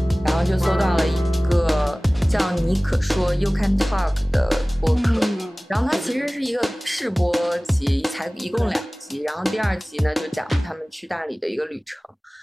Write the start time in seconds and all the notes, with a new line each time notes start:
Already playing: C2 F3 F4 G4 A4 E5
0.10 kick, closed hi-hat
0.27 snare, closed hi-hat
0.37 snare
0.45 closed hi-hat
0.61 F3 F4 G4 A4, closed hi-hat
0.66 E5
0.81 closed hi-hat
0.98 snare, closed hi-hat
1.16 C2, closed hi-hat
1.25 closed hi-hat
1.33 closed hi-hat
1.51 A1, kick, closed hi-hat
1.69 snare, closed hi-hat
1.78 snare
1.87 closed hi-hat
2.04 A1, kick, closed hi-hat
2.14 snare
2.22 kick, closed hi-hat
2.31 snare
2.39 snare, closed hi-hat
2.57 G1, closed hi-hat
2.75 closed hi-hat
2.93 kick, closed hi-hat
3.10 snare, closed hi-hat
3.19 snare
3.28 closed hi-hat
3.46 closed hi-hat
3.63 closed hi-hat
3.80 snare, closed hi-hat
3.98 G1, closed hi-hat
4.07 closed hi-hat
4.16 closed hi-hat
4.25 E1
4.34 kick, closed hi-hat
4.51 snare, closed hi-hat
4.60 closed hi-hat
4.69 closed hi-hat
4.87 kick, closed hi-hat
4.96 snare
5.04 kick, closed hi-hat
5.13 snare
5.22 snare, closed hi-hat
5.40 closed hi-hat
5.57 closed hi-hat
5.75 kick, closed hi-hat
5.92 snare, closed hi-hat
6.02 snare
6.10 closed hi-hat
6.28 closed hi-hat
6.46 closed hi-hat
6.63 snare, closed hi-hat
6.81 closed hi-hat
6.90 closed hi-hat
6.98 closed hi-hat
7.16 kick, closed hi-hat
7.33 snare, closed hi-hat
7.42 snare
7.52 closed hi-hat
7.69 kick, closed hi-hat
7.87 kick, closed hi-hat
8.04 snare, closed hi-hat
8.22 closed hi-hat
8.40 closed hi-hat
8.57 kick, closed hi-hat
8.75 snare, closed hi-hat
8.93 closed hi-hat
9.10 closed hi-hat
9.28 closed hi-hat
9.46 snare, closed hi-hat
9.63 kick, closed hi-hat
9.81 closed hi-hat
9.99 kick, closed hi-hat
10.16 snare, closed hi-hat
10.34 closed hi-hat
10.51 kick, snare, clap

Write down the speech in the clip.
然后就搜到了一个叫“你可说 ”（You Can Talk） 的播客，然后它其实是一个试播集，才一共两集，然后第二集呢就讲了他们去大理的一个旅程。